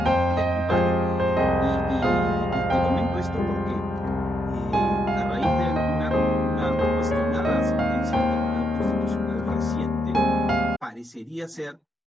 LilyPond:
<<
  \new Staff \with { instrumentName = "Grand piano" } { \time 4/4 \key aes \major \tempo 4 = 90 << { g''8 ees''8 c''8. c''16 ees''4 f''8. f''16 | g''4. r4. aes''8 f''8 | g''8 ees''8 c''8. c''16 c''8 des''8 ees''8 f''8 | g''4. r4. aes''8 f''8 | } \\ { c''4 <g' aes'>4 <g' aes'>4 <aes' c''>4 | c''2 r2 | c''4 <g' aes'>4 <g' aes'>2 | c''2 r2 | } >> }
  \new Staff \with { instrumentName = "Grand piano" } { \clef bass \time 4/4 \key aes \major f,4 <f aes f'>4 c,4 <f aes f'>4 | f,4 <g aes f'>4 c,4 <g aes f'>4 | ees,4 <ees aes c'>4 ees,4 <ees aes c'>4 | ees,4 <g aes c'>4 ees,4 <g aes c'>4 | }
>>